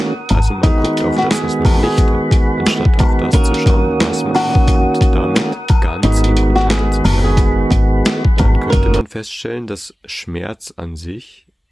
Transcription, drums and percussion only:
0.29 closed hi-hat medium
0.29 high woodblock medium
0.29 maracas medium
0.63 kick loud
0.63 closed hi-hat medium
0.63 maracas medium
0.85 closed hi-hat medium
0.97 closed hi-hat medium
0.97 maracas medium
1.17 snare soft
1.31 snare loud
1.31 clap loud
1.31 closed hi-hat loud
1.31 maracas medium
1.65 kick medium
1.65 open hi-hat medium
1.65 high woodblock medium
1.65 maracas medium
1.98 kick medium
1.98 closed hi-hat medium
1.98 maracas medium
2.31 kick medium
2.31 closed hi-hat medium
2.31 maracas medium
2.66 snare loud
2.66 clap loud
2.66 closed hi-hat loud
2.66 maracas medium
2.85 kick medium
2.99 kick medium
2.99 closed hi-hat medium
2.99 high woodblock medium
2.99 maracas medium
3.33 kick loud
3.33 closed hi-hat medium
3.33 maracas medium
3.54 closed hi-hat medium
3.66 kick medium
3.66 closed hi-hat medium
3.66 maracas medium
4.00 snare loud
4.00 clap medium
4.00 closed hi-hat loud
4.00 maracas medium
4.35 snare soft
4.35 open hi-hat medium
4.35 high woodblock medium
4.35 maracas medium
4.55 kick loud
4.67 kick medium
4.67 closed hi-hat medium
4.67 maracas medium
5.01 kick medium
5.01 closed hi-hat medium
5.01 maracas medium
5.36 snare loud
5.36 clap loud
5.36 closed hi-hat loud
5.36 maracas medium
5.68 kick medium
5.68 closed hi-hat medium
5.68 high woodblock medium
5.68 maracas medium
6.03 closed hi-hat medium
6.03 maracas medium
6.24 closed hi-hat medium
6.36 closed hi-hat medium
6.36 maracas medium
6.56 snare soft
6.70 snare loud
6.70 clap loud
6.70 closed hi-hat loud
6.70 maracas medium
7.04 open hi-hat medium
7.04 high woodblock medium
7.04 maracas medium
7.37 kick medium
7.37 closed hi-hat medium
7.37 maracas medium
7.71 kick medium
7.71 closed hi-hat medium
7.71 maracas medium
8.05 snare loud
8.05 clap loud
8.05 closed hi-hat loud
8.05 maracas medium
8.25 kick medium
8.38 kick medium
8.38 closed hi-hat medium
8.38 high woodblock medium
8.38 maracas medium
8.72 kick loud
8.72 closed hi-hat medium
8.72 maracas medium
8.94 closed hi-hat medium

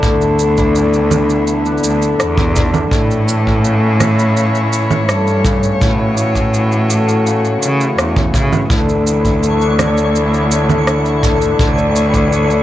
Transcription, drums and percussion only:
0.03 kick medium
0.03 shaker soft
0.21 shaker soft
0.39 shaker medium
0.57 kick medium
0.57 shaker soft
0.75 shaker soft
0.93 shaker soft
1.11 low conga medium
1.11 shaker medium
1.30 shaker soft
1.47 shaker soft
1.66 shaker soft
1.78 shaker soft
1.84 shaker medium
2.02 shaker soft
2.20 cross-stick medium
2.20 shaker soft
2.38 kick loud
2.38 low conga medium
2.38 shaker soft
2.56 kick medium
2.56 shaker medium
2.74 low conga medium
2.74 shaker soft
2.91 kick loud
2.91 shaker soft
3.11 shaker soft
3.28 shaker medium
3.47 kick medium
3.65 shaker soft
4.00 cross-stick medium
4.00 low conga medium
4.00 shaker medium
4.19 shaker soft
4.37 shaker soft
4.55 shaker soft
4.73 shaker medium
4.91 low conga medium
4.91 shaker soft
5.09 cross-stick medium
5.09 shaker soft
5.27 shaker soft
5.45 kick loud
5.45 shaker medium
5.63 shaker soft
5.81 kick loud
5.81 shaker soft
6.17 shaker medium
6.35 kick medium
6.35 shaker soft
6.54 shaker soft
6.72 shaker soft
6.90 shaker medium
7.09 shaker soft
7.27 shaker soft
7.45 shaker soft
7.63 shaker medium
7.81 shaker soft
7.99 cross-stick medium
7.99 shaker soft
8.16 kick loud
8.16 low conga medium
8.16 shaker soft
8.34 kick loud
8.34 shaker medium
8.53 low conga medium
8.53 shaker soft
8.70 kick loud
8.70 shaker soft
8.89 shaker soft
9.07 shaker medium
9.25 kick medium
9.25 shaker soft
9.43 shaker soft
9.61 shaker soft
9.79 cross-stick medium
9.79 low conga medium
9.79 shaker medium
9.97 shaker soft
10.15 shaker soft
10.34 shaker soft
10.52 shaker medium
10.69 low conga medium
10.69 shaker soft
10.87 cross-stick medium
10.87 shaker soft
11.06 shaker soft
11.23 kick loud
11.23 shaker medium
11.42 shaker soft
11.59 kick loud
11.59 shaker soft
11.78 shaker soft
11.96 shaker medium
12.14 kick medium
12.14 shaker soft
12.32 shaker soft
12.50 shaker soft

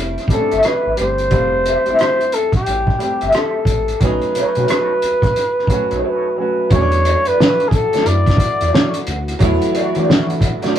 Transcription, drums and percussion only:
0.18 cross-stick soft
0.18 closed hi-hat soft
0.28 kick medium
0.28 closed hi-hat medium
0.52 closed hi-hat soft
0.63 cross-stick medium
0.63 closed hi-hat medium
0.97 closed hi-hat medium
1.18 closed hi-hat soft
1.31 kick loud
1.31 closed hi-hat medium
1.66 closed hi-hat medium
1.86 closed hi-hat soft
1.99 cross-stick loud
1.99 closed hi-hat medium
2.21 closed hi-hat soft
2.32 closed hi-hat medium
2.52 kick medium
2.52 cross-stick soft
2.52 closed hi-hat soft
2.66 closed hi-hat medium
2.87 kick medium
2.87 cross-stick soft
3.00 closed hi-hat medium
3.21 closed hi-hat soft
3.33 cross-stick medium
3.33 closed hi-hat medium
3.65 kick medium
3.65 closed hi-hat medium
3.88 closed hi-hat soft
4.01 kick loud
4.01 closed hi-hat medium
4.22 closed hi-hat soft
4.35 closed hi-hat medium
4.55 closed hi-hat soft
4.68 cross-stick loud
4.68 closed hi-hat medium
5.02 closed hi-hat medium
5.22 kick medium
5.22 cross-stick soft
5.22 closed hi-hat soft
5.36 closed hi-hat medium
5.59 cross-stick soft
5.67 kick medium
5.67 closed hi-hat medium
5.91 closed hi-hat soft
6.71 kick loud
6.71 closed hi-hat medium
6.92 closed hi-hat soft
7.05 closed hi-hat medium
7.25 closed hi-hat soft
7.40 snare loud
7.60 closed hi-hat soft
7.71 kick loud
7.71 closed hi-hat medium
7.93 snare soft
7.93 closed hi-hat soft
8.06 closed hi-hat medium
8.26 kick medium
8.26 snare soft
8.26 closed hi-hat soft
8.37 kick loud
8.37 closed hi-hat medium
8.61 closed hi-hat medium
8.75 snare loud
8.94 closed hi-hat medium
9.07 closed hi-hat medium
9.28 closed hi-hat soft
9.40 kick loud
9.40 closed hi-hat medium
9.62 closed hi-hat soft
9.75 closed hi-hat medium
9.95 closed hi-hat soft
10.10 snare loud
10.30 closed hi-hat soft
10.41 kick medium
10.41 closed hi-hat medium
10.62 snare soft
10.62 closed hi-hat soft
10.76 closed hi-hat medium

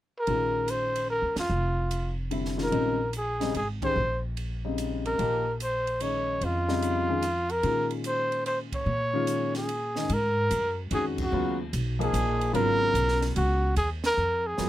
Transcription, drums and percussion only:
0.27 ride soft
0.68 hi-hat pedal medium
0.68 ride medium
0.96 ride medium
1.36 snare medium
1.36 ride medium
1.91 hi-hat pedal medium
1.91 ride medium
2.31 ride soft
2.45 snare soft
2.58 snare soft
2.72 ride soft
3.13 hi-hat pedal soft
3.13 ride medium
3.41 snare soft
3.41 ride soft
3.54 ride medium
3.82 kick medium
3.82 ride medium
4.37 ride medium
4.78 hi-hat pedal soft
4.78 ride medium
5.06 ride soft
5.19 ride soft
5.60 hi-hat pedal soft
5.60 ride medium
5.87 ride soft
6.00 ride medium
6.41 ride soft
6.69 snare soft
6.82 hi-hat pedal soft
6.82 ride medium
7.22 hi-hat pedal soft
7.22 ride medium
7.50 ride soft
7.63 ride soft
7.91 ride soft
8.04 hi-hat pedal soft
8.04 ride medium
8.32 ride soft
8.46 ride soft
8.73 kick medium
8.73 ride medium
9.27 hi-hat pedal medium
9.27 ride medium
9.54 snare soft
9.54 ride soft
9.69 ride medium
9.96 snare soft
10.09 ride medium
10.51 hi-hat pedal medium
10.51 ride medium
10.91 ride medium
11.18 kick medium
11.18 crash medium
11.73 hi-hat pedal medium
11.73 ride medium
12.01 ride soft
12.14 hi-hat pedal medium
12.14 ride medium
12.41 ride soft
12.55 ride medium
12.95 hi-hat pedal medium
12.95 ride medium
13.08 snare soft
13.22 snare soft
13.22 ride soft
13.36 ride medium
13.76 ride medium
14.04 snare medium
14.04 ride medium
14.58 snare soft
14.58 hi-hat pedal medium

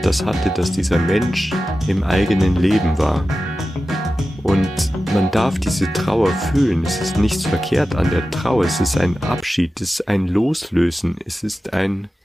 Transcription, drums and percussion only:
0.03 kick medium
0.03 closed hi-hat medium
0.03 high conga soft
0.03 shekere medium
0.20 low conga medium
0.33 kick medium
0.33 snare medium
0.33 closed hi-hat medium
0.33 high conga medium
0.33 shekere soft
0.63 closed hi-hat medium
0.63 high conga soft
0.63 shekere medium
0.79 kick medium
0.92 open hi-hat medium
0.92 high conga medium
0.92 low conga medium
0.92 shekere soft
1.08 closed hi-hat medium
1.22 closed hi-hat medium
1.22 high conga soft
1.22 shekere medium
1.51 snare medium
1.51 closed hi-hat soft
1.51 high conga medium
1.51 shekere soft
1.67 kick medium
1.81 closed hi-hat medium
1.81 high conga medium
1.81 shekere medium
1.97 kick medium
2.11 kick medium
2.11 open hi-hat medium
2.11 low conga medium
2.11 shekere soft
2.26 closed hi-hat medium
2.40 kick medium
2.40 closed hi-hat medium
2.40 shekere medium
2.58 snare soft
2.70 snare medium
2.70 closed hi-hat soft
2.70 high conga medium
2.70 shekere soft
2.99 closed hi-hat medium
2.99 high conga soft
2.99 shekere medium
3.16 kick medium
3.29 snare soft
3.29 open hi-hat medium
3.29 high conga medium
3.29 low conga medium
3.29 shekere soft
3.59 closed hi-hat medium
3.59 shekere medium
3.88 snare medium
3.88 closed hi-hat soft
3.88 high conga medium
3.88 shekere soft
4.05 kick medium
4.05 closed hi-hat soft
4.18 closed hi-hat medium
4.18 high conga medium
4.18 shekere medium
4.48 closed hi-hat soft
4.48 low conga medium
4.48 shekere soft
4.64 closed hi-hat soft
4.77 kick medium
4.77 closed hi-hat medium
4.77 high conga soft
4.77 shekere medium
4.93 low conga medium
5.07 snare medium
5.07 closed hi-hat soft
5.07 high conga medium
5.07 shekere soft
5.37 closed hi-hat medium
5.37 high conga soft
5.37 shekere medium
5.53 kick medium
5.67 open hi-hat medium
5.67 high conga medium
5.67 low conga medium
5.67 shekere soft
5.82 closed hi-hat soft
5.96 closed hi-hat medium
5.96 shekere medium
6.26 snare medium
6.26 closed hi-hat soft
6.26 high conga medium
6.26 shekere soft
6.42 kick medium
6.42 snare soft
6.55 closed hi-hat medium
6.55 high conga medium
6.55 shekere medium
6.72 high conga medium
6.85 closed hi-hat medium
6.85 low conga medium
6.85 shekere soft
7.01 closed hi-hat medium
7.15 kick medium
7.15 closed hi-hat medium
7.15 shekere medium
7.45 snare medium
7.45 closed hi-hat soft
7.45 high conga medium
7.45 shekere soft
7.74 closed hi-hat medium
7.74 high conga soft
7.74 shekere medium
7.91 kick medium
8.04 snare soft
8.04 open hi-hat medium
8.04 high conga medium
8.04 low conga medium
8.04 shekere soft
8.34 closed hi-hat medium
8.34 shekere medium
8.63 snare medium
8.63 closed hi-hat soft
8.63 high conga medium
8.63 shekere soft
8.79 kick medium
8.79 closed hi-hat soft
8.92 closed hi-hat medium
8.92 high conga medium
8.92 shekere medium
9.09 high conga medium
9.22 closed hi-hat soft
9.22 low conga medium
9.22 shekere soft

